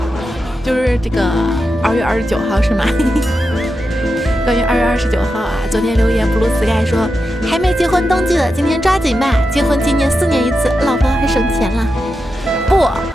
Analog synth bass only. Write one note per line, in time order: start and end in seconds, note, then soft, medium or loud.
0.00 0.17 B1 medium
0.37 0.67 E1 medium
0.88 1.56 A1 loud
1.55 1.86 E2 loud
2.05 2.36 A1 medium
2.56 3.27 A1 loud
3.25 3.55 E2 loud
3.76 4.06 A1 medium
4.26 4.97 E1 loud
4.95 5.25 B1 loud
5.45 5.75 E1 medium
5.96 6.68 A1 loud
6.66 6.95 E2 loud
7.14 7.44 A1 medium
7.65 8.36 A1 loud
8.35 8.64 E2 medium
8.84 9.14 A1 medium
9.34 10.03 A1 medium
10.01 10.31 E2 loud
10.51 10.81 A1 loud
11.01 11.71 E1 loud
11.69 11.99 B1 loud
12.19 12.49 E1 medium
12.68 13.12 E1 loud